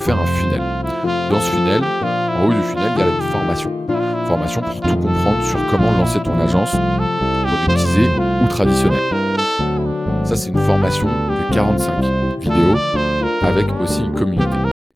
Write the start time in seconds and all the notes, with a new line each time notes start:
0.06 F2 C3 F3 A3 C4 F4 C5
0.54 C2 F3 A3 C4 F4
0.58 F4
0.83 E4
1.03 F2 C3 F3 A3 C4 F4
1.31 A4
1.52 F3 A3 C4 F4
1.79 F3 A3 C4 F4 G4
2.01 A#2 F3 A#3 D4 F4
2.29 E4
2.47 F3 A#3 D4 E4 F4
2.76 F4
2.95 F2 C3 D#3 A3 D#4 F4 A4
3.21 G4
3.42 D#3 A3 D#4 F4
3.65 D#3 A3 D#4 F4
3.88 A#2 F3 A#3 D4 F4
3.95 E4
4.00 F4
4.14 E4
4.36 F3 A#3 D4 F4
4.62 E4
4.82 F2 C3 D#3 A3 D#4 F4
5.06 A4
5.31 B1 D#3 A3 D#4 F4
5.54 D#3 A3 D#4 F4 G4
5.79 A#1 A#2 F3 C4 D4 F4
6.02 E4
6.25 A#1 F3 C4 D4 E4 F4
6.52 F4
6.73 C2 C3 F3 A3 C4 F4
6.99 A4
7.21 C2 G3 C4 E4 G4
7.45 C4 E4 G4
7.67 F2 C3 F3 A3 C4 F4 C5
7.76 D5
7.85 C5
8.15 C2 F3 A3 C4 F4
8.19 F4
8.64 C2 C3 G3 C4 E4 G4
8.90 C5
9.11 G2 G3 C4 E4 G4 A#4
9.38 A4
9.59 D2 D3 F#3 A3 C4 F#4
9.79 E4
9.86 D4
10.06 G#1 F#3 A3 C4 F#4
10.54 G1 G2 D3 G3 B3 D4 G4
10.83 B4
11.02 D2 G3 B3 D4 G4 A4
11.28 G3 B3 D4 G4
11.49 C2 C3 F3 A3 C4 F4
11.79 F4
11.96 C2 G3 C4 E4 G4
12.02 C5
12.22 C4 E4 G4
12.45 D2 D3 F3 A3 D4 F4
12.50 A4
12.75 D5
12.93 D2 F3 A3 D4 F4 C5
13.21 A3 D4 F4 A#4
13.41 G1 G2 D3 G3 A#3 D4 G4
13.68 D4
13.89 D2 G3 A#3 D4 G4
14.14 G3 A#3 D4 G4
14.37 C2 C3 E3 A#3 C4 G4
14.43 F4
14.52 G4
14.64 A#4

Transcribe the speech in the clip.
faire un funnel. Dans ce funnel, en haut du funnel, il y a une formation. Formation pour tout comprendre sur comment lancer ton agence productisée ou traditionnelle. Ça, c'est une formation de 45 vidéos avec aussi une communauté.